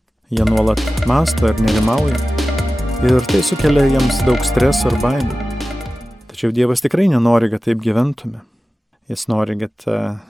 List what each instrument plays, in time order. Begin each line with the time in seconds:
0.37 analog synth bass A#1, ambient pad A#3 G4 D5, kick, closed hi-hat
0.47 cross-stick, closed hi-hat
0.57 cross-stick, closed hi-hat
0.67 closed hi-hat
0.77 snare, closed hi-hat
0.87 cross-stick, closed hi-hat
0.97 kick, closed hi-hat
1.02 cross-stick
1.07 closed hi-hat
1.18 analog synth bass D2
1.28 cross-stick, closed hi-hat
1.38 kick, closed hi-hat
1.48 closed hi-hat
1.58 analog synth bass F1, closed hi-hat
1.68 kick, snare, closed hi-hat
1.71 snare
1.74 cross-stick, snare, closed hi-hat
1.78 analog synth bass A#1, closed hi-hat
1.81 closed hi-hat
1.83 closed hi-hat
1.88 closed hi-hat
1.93 closed hi-hat
1.98 analog synth bass C#2, ambient pad C#4 A#4 F5, kick, closed hi-hat
2.08 cross-stick, closed hi-hat
2.11 cross-stick
2.15 cross-stick, closed hi-hat
2.18 closed hi-hat
2.22 closed hi-hat
2.28 closed hi-hat
2.38 snare, closed hi-hat
2.48 cross-stick
2.58 kick, cross-stick, closed hi-hat
2.69 closed hi-hat
2.79 analog synth bass G#1, closed hi-hat
2.89 closed hi-hat
2.91 closed hi-hat
2.94 closed hi-hat
2.96 analog synth bass C#2, closed hi-hat
3.09 kick, closed hi-hat
3.19 closed hi-hat
3.29 kick, snare, closed hi-hat
3.39 closed hi-hat
3.49 closed hi-hat
3.52 closed hi-hat
3.56 synth texture D4 D5, synth arpeggio sound D4, ambient pad G#4, closed hi-hat
3.59 analog synth bass F1, ambient pad F4 D5, kick, closed hi-hat
3.62 kick, closed hi-hat
3.64 kick, closed hi-hat
3.67 synth arpeggio sound A#4, kick, cross-stick
3.79 soft synth lead G5, cross-stick, closed hi-hat
3.89 synth arpeggio sound A#3, closed hi-hat
3.95 closed hi-hat
3.99 synth arpeggio sound G#3, snare, closed hi-hat
4.10 cross-stick
4.19 synth arpeggio sound F4, kick, cross-stick, closed hi-hat
4.22 cross-stick
4.25 cross-stick
4.27 synth arpeggio sound D4, cross-stick
4.30 cross-stick, closed hi-hat
4.32 cross-stick
4.35 cross-stick
4.37 analog synth bass G#1, synth arpeggio sound A#4, soft synth lead F5, cross-stick, closed hi-hat
4.50 closed hi-hat
4.60 synth arpeggio sound A#3, kick, closed hi-hat
4.70 synth arpeggio sound G#3
4.80 analog synth bass C2, soft synth lead G#5, closed hi-hat
4.90 synth arpeggio sound F4, kick, closed hi-hat
4.93 cross-stick, closed hi-hat
4.95 closed hi-hat
4.98 analog synth bass F1, synth arpeggio sound D4, closed hi-hat
5.00 closed hi-hat
5.10 synth arpeggio sound A#4, closed hi-hat
5.20 analog synth bass G#1, ambient pad G#3 G4 C5, soft synth lead G5, kick, closed hi-hat
5.30 synth arpeggio sound A#3, cross-stick, closed hi-hat
5.40 synth arpeggio sound G#3, cross-stick
5.50 closed hi-hat
5.60 synth arpeggio sound F4, snare, closed hi-hat
5.70 synth arpeggio sound D4, cross-stick, closed hi-hat
5.81 synth arpeggio sound A#4, cross-stick, closed hi-hat
5.86 kick
5.91 closed hi-hat
5.96 closed hi-hat
6.01 analog synth bass D#1, synth arpeggio sound A#3, closed hi-hat
6.06 closed hi-hat
6.11 synth arpeggio sound G#3, closed hi-hat
6.21 analog synth bass G#1, closed hi-hat
6.31 synth arpeggio sound F4, kick, closed hi-hat
6.41 synth arpeggio sound G#3, closed hi-hat
6.51 synth arpeggio sound A#4, kick, snare, closed hi-hat
6.61 analog synth bass C2, synth arpeggio sound F4, closed hi-hat
6.71 synth arpeggio sound G#3, closed hi-hat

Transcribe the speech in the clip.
Jie nuolat masto ir nerimauja. Ir tai sukelia jiems daug streso ir baimių. Tačiau Dievas tikrai nenori, kad taip gyventume. Jis nori, kad e,